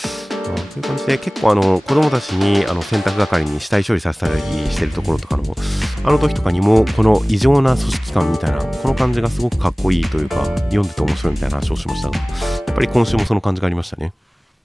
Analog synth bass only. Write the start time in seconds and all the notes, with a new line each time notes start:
4.25 G1
4.65 F1
4.92 G1
5.31 G1
5.57 G1
5.97 G1
6.09 A1
6.76 C2
7.02 A1
7.41 A1
7.67 A1
8.08 D2
8.47 G1
8.87 F1
9.13 G1
9.52 G1
9.78 G1
10.18 G2
10.31 F1
10.97 C2
11.24 F1
11.62 F1
11.89 F1
12.29 F1
12.68 G1
13.08 F1